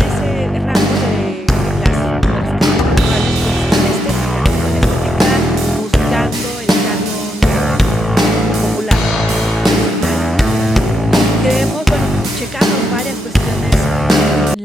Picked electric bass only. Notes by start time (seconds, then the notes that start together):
0.00 G1
1.49 G1
1.86 D2
2.23 A1
2.42 G1
2.60 F#1
2.79 E1
2.97 E1
4.09 B1
4.46 E2
4.83 E1
5.94 D2
7.43 D2
7.80 A1
8.91 A1
10.03 E2
10.39 A2
10.77 A1
11.87 G1
13.35 G1
13.73 D2